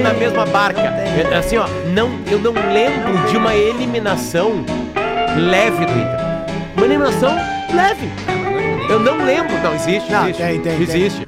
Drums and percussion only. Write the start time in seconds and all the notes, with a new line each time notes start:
0.05 snare
0.16 ride
0.46 hi-hat pedal, ride
0.64 ride
0.76 ride
1.05 hi-hat pedal, ride
1.24 ride
1.36 ride
1.66 hi-hat pedal, ride
1.85 ride
1.96 ride
2.27 hi-hat pedal, ride
2.56 ride
2.87 hi-hat pedal, ride
3.17 ride
3.47 hi-hat pedal, ride
3.66 ride
3.77 ride
4.07 hi-hat pedal, ride
4.26 ride
4.37 ride
4.67 hi-hat pedal, ride
4.97 ride
5.27 hi-hat pedal, ride
5.57 ride
5.87 hi-hat pedal, ride
6.18 ride
6.48 hi-hat pedal, ride
6.78 snare, ride
6.97 kick
7.08 snare, hi-hat pedal
7.27 snare
7.38 kick, crash
7.69 hi-hat pedal, ride
7.88 ride
7.98 ride
8.17 snare
8.29 hi-hat pedal, ride
8.59 ride
8.89 hi-hat pedal, ride
9.08 ride
9.19 ride
9.50 hi-hat pedal, ride
9.69 ride
9.80 ride
10.09 hi-hat pedal, ride
10.40 ride
10.69 hi-hat pedal, ride
10.88 ride
11.00 ride